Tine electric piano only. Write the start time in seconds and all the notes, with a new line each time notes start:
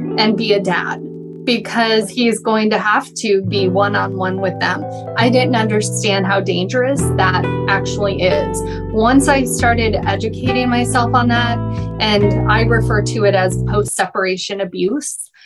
Already playing: E3
0.00 B3 D4
0.05 F#4 G4
0.11 A4
3.44 A2 E3
3.51 B3 G4
3.58 C4 B4
4.38 D5 G5
4.82 C5 F#5
5.07 B4 E5
5.18 B2 F#3
5.25 D#4 A4
5.33 A#4
5.40 B4
6.95 E3 B3 D4
7.00 F#4 G4 A4
7.38 E3 B3 D4
7.43 F#4 G4 B4
9.13 E3 B3 D4
9.18 F#4 G4 B4
10.44 A2 A3 C4
10.49 G4 B4
10.87 A2 A3 C4
10.93 G4 B4
12.18 B2 B3 D#4
12.23 F#4 A4
12.61 B2 B3 D#4
12.67 F#4 A4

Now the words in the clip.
and be a dad because he's going to have to be one on one with them. I didn't understand how dangerous that actually is. Once I started educating myself on that, and I refer to it as post separation abuse.